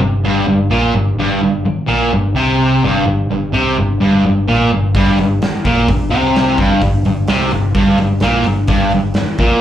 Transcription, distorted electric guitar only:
0.01 G2
0.25 G2
0.48 G2
0.71 A#2
0.94 G2
1.19 G2
1.43 G2
1.65 muted distorted electric guitar stroke
1.87 A#2
2.13 G2
2.36 C3
2.84 G2
3.06 G2
3.31 G2
3.53 C3
3.78 G2
4.00 G2
4.26 G2
4.48 A#2
4.73 G2
4.96 G2
5.21 G2
5.42 muted distorted electric guitar stroke
5.65 A#2
5.88 G2
6.10 C3
6.58 G2
6.83 G2
7.05 G2
7.29 C3
7.52 G2
7.75 G2
8.00 G2
8.22 A#2
8.46 G2
8.67 G2
8.94 G2
9.18 muted distorted electric guitar stroke
9.39 A#2

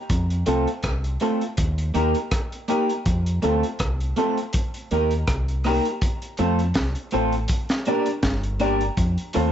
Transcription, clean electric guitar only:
0.46 A3 C4 F4 A4
1.21 A3 C4 F4 A4
1.94 A#3 D#4 G4 A#4
2.68 A#3 D#4 G4 A#4
3.42 A3 C4 F4 A4
4.16 A3 C4 F4 A4
4.91 A#3 D#4 G4 A#4
5.65 A#3 D#4 G4 A#4
6.39 A3 C4 F4 A4
7.12 A3 C4 F4 A4
7.87 A#3 D4 G4 A#4
8.60 A#3 D4 G4 A#4
9.34 A3 C4 F4 A4

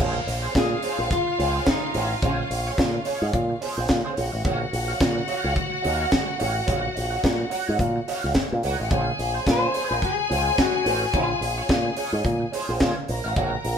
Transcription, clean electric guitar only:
0.00 C#4 G#4 C5
0.15 muted clean electric guitar stroke
0.27 muted clean electric guitar stroke
0.42 C#4 G#4 C5
0.55 muted clean electric guitar stroke
0.71 muted clean electric guitar stroke
0.83 C#4 G#4 C5
0.99 C#4 G#4 C5
1.10 muted clean electric guitar stroke
1.27 muted clean electric guitar stroke
1.38 C#4 G#4 C5
1.54 C#4 G#4 C5
1.82 muted clean electric guitar stroke
1.95 C#4 G#4 C5
2.11 muted clean electric guitar stroke
2.23 C#4 G#4 C5
2.39 muted clean electric guitar stroke
2.52 muted clean electric guitar stroke
2.67 C#4 G#4 C#5
2.79 muted clean electric guitar stroke
2.94 muted clean electric guitar stroke
3.05 C#4 G#4 C#5
3.21 C#4 G#4 C#5
3.34 muted clean electric guitar stroke
3.50 muted clean electric guitar stroke
3.61 C#4 G#4 C5
3.77 C#4 G#4 C5
3.89 muted clean electric guitar stroke
4.05 C#4 G#4 C5
4.17 muted clean electric guitar stroke
4.32 muted clean electric guitar stroke
4.44 F#4 C#5 F5
4.61 muted clean electric guitar stroke
4.72 muted clean electric guitar stroke
4.88 F#4 C#5 F5
5.00 muted clean electric guitar stroke
5.15 muted clean electric guitar stroke
5.28 F#4 C#5 F5
5.44 F#4 C#5 F5
5.56 muted clean electric guitar stroke
5.71 muted clean electric guitar stroke
5.82 F#4 C#5 F5
5.99 F#4 C#5 F5
6.26 muted clean electric guitar stroke
6.38 F#4 C#5 F5
6.54 muted clean electric guitar stroke
6.66 F#4 C#5 F5
6.82 muted clean electric guitar stroke
6.95 muted clean electric guitar stroke
7.10 F#4 C#5 F#5
7.23 muted clean electric guitar stroke
7.38 muted clean electric guitar stroke
7.50 F#4 C#5 F#5
7.67 F#4 C#5 F#5
7.80 muted clean electric guitar stroke
7.96 muted clean electric guitar stroke
8.08 F#4 C#5 F5
8.23 F#4 C#5 F5
8.35 muted clean electric guitar stroke
8.52 muted clean electric guitar stroke
8.63 F#4 C#5 F#5
8.80 muted clean electric guitar stroke
8.92 C#4 G#4 C5
9.08 muted clean electric guitar stroke
9.20 muted clean electric guitar stroke
9.34 C#4 G#4 C5
9.47 muted clean electric guitar stroke
9.62 muted clean electric guitar stroke
9.74 C#4 G#4 C5
9.89 C#4 G#4 C5
10.02 muted clean electric guitar stroke
10.17 muted clean electric guitar stroke
10.29 C#4 G#4 C5
10.46 C#4 G#4 C5
10.74 muted clean electric guitar stroke
10.85 C#4 G#4 C5
11.01 muted clean electric guitar stroke
11.13 C#4 G#4 C5
11.29 muted clean electric guitar stroke
11.42 muted clean electric guitar stroke
11.58 C#4 G#4 C#5
11.70 muted clean electric guitar stroke
11.85 muted clean electric guitar stroke
11.97 C#4 G#4 C#5
12.13 C#4 G#4 C#5
12.25 muted clean electric guitar stroke
12.40 muted clean electric guitar stroke
12.52 C#4 G#4 C5
12.68 C#4 G#4 C5
12.80 C#4 G#4 C5
12.97 muted clean electric guitar stroke
13.08 muted clean electric guitar stroke
13.24 F#4 C#5 F5
13.36 F#4 C#5 F5
13.53 muted clean electric guitar stroke
13.64 muted clean electric guitar stroke

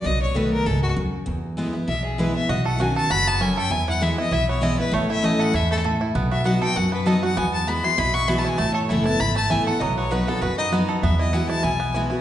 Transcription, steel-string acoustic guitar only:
0.04 B2
0.35 D#3 A3 B3 F#4
0.66 G#2
0.96 F#2
1.26 E2
1.57 E3 G#3 B3 E4
1.73 B3 E4
1.88 B2
2.18 E3 G#3 B3 E4
2.35 B3 E4
2.49 B2
2.78 B2 D#3 C#4 F#4
3.11 G#2
3.40 F#2
3.70 E2
4.00 E3 G#3 B3 E4
4.17 B3 E4
4.31 B2
4.61 E3 G#3 B3 E4
4.78 B3 E4
4.92 A2
5.22 E3 A3 C#4 E4
5.53 G#2
5.84 A2
6.15 B2
6.44 F#3 B3 D#4 F#4
6.62 D#4 F#4
6.76 F#2
7.06 F#3 B3 D#4 F#4
7.23 D#4 F#4
7.37 E2
7.67 E3 G#3 B3 F#4
7.84 B3 F#4
7.98 B2
8.28 E3 G#3 B3 F#4
8.58 A2
8.90 E3 A3 B3 E4
9.06 B3 E4
9.21 E2
9.50 E3 A3 B3 E4
9.67 B3 E4
9.81 B2
10.11 F#3 B3 D#4 F#4
10.27 D#4 F#4
10.42 F#2
10.72 F#3 B3 D#4 F#4
11.04 E2
11.33 E3 G#3 B3 F#4
11.64 B2
11.95 E3 G#3 B3 F#4
12.11 B3 F#4

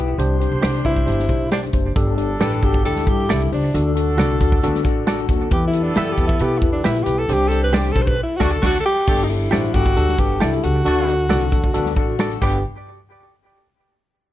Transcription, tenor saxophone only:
0.85 E4
1.52 D4
2.41 A4
2.64 G4
2.86 A4
3.09 G4
3.31 E4
3.54 D4
5.53 G4
5.68 E4
5.83 D4
5.98 A4
6.13 G4
6.27 E4
6.42 G4
6.58 E4
6.73 D4
6.88 E4
7.04 G4
7.19 A4
7.33 G4
7.48 A4
7.64 B4
7.78 G4
7.92 A4
8.02 C5
8.07 B4
8.23 E4
8.37 F#4
8.52 A4
8.66 F#4
8.80 A4
8.85 G4
9.24 D#4
9.29 E4
9.75 F#4
10.20 G4
10.42 E4
10.64 F#4
12.42 G4

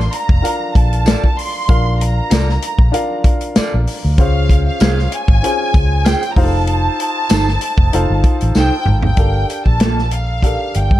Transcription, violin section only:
Already playing: C6
0.13 A#5
0.75 A5
1.37 C6
2.01 A#5
4.20 F5
4.67 F5
5.12 G#5
6.06 G5
6.31 A#5
6.37 A5
8.57 G5
9.06 G5
9.68 A5
10.13 F5
10.77 G5

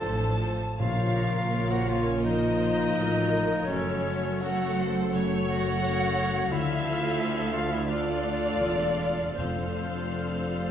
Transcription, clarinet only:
Already playing: A4
0.81 F4
1.71 F#4
1.89 F4
2.08 C#4
2.25 D#4
3.68 C#4
4.42 F#4
5.49 F#4
6.52 E4
7.53 F4
7.72 E4
7.90 D4
9.38 C4

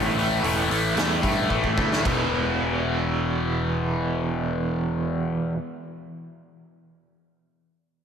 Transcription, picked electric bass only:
Already playing: A1
0.44 E1
0.70 A1
0.97 E2
1.23 G2
1.50 A1
1.77 D2
2.05 E1

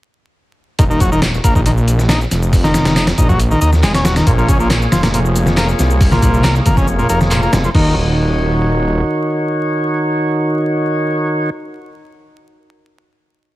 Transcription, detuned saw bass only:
0.79 D#1
1.44 A#1
2.31 F1
3.18 A#1
3.61 D#2
3.83 D#1
4.27 A#1
4.92 F1
5.79 C2
6.66 F1
7.09 F1
7.53 F1
7.75 D#1

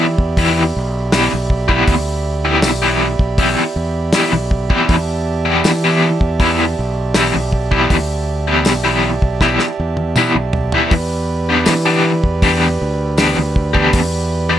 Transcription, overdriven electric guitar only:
0.38 E3 B3 E4 G4
1.12 E3 B3 E4 G4
1.32 muted overdriven electric guitar stroke
1.68 E3 B3 E4 G4
2.45 E3 B3 E4 G4
2.82 E3 B3 E4 G4
3.38 E3 B3 E4 G4
4.14 E3 B3 E4 G4
4.32 muted overdriven electric guitar stroke
4.70 E3 B3 E4 G4
5.45 E3 B3 E4 G4
5.84 E3 B3 E4 G4
6.40 E3 B3 E4 G4
7.15 E3 B3 E4 G4
7.35 muted overdriven electric guitar stroke
7.71 E3 B3 E4 G4
8.47 E3 B3 E4 G4
8.84 E3 B3 E4 G4
9.41 E3 B3 E4 G4
10.17 E3 B3 E4 G4
10.36 muted overdriven electric guitar stroke
10.74 E3 B3 E4 G4
11.49 E3 B3 D4 G4
11.86 E3 B3 D4 G4
12.43 E3 B3 D4 G4
13.18 E3 B3 D4 G4
13.38 muted overdriven electric guitar stroke
13.73 E3 B3 D4 G4
14.49 E3 B3 D4 G4

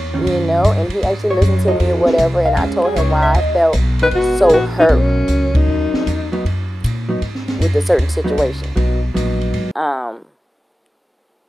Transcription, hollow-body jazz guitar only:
Already playing: C#5
0.14 D#3 C#4
1.31 C#5
1.68 D#4 F#4 A4 D#5
2.46 F5
2.58 G#3 C#4
2.85 G#4
2.98 C#5
3.22 E5
3.38 D#5
6.32 F#3 B3 D#4
7.09 F#3 B3 D#4
8.24 F#3 B3 D#4
8.76 F#3 B3 D#4
9.14 F#3 B3 D#4

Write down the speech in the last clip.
you know. And he actually listened to me or whatever, and I told him why I felt so hurt with a certain situation. Um,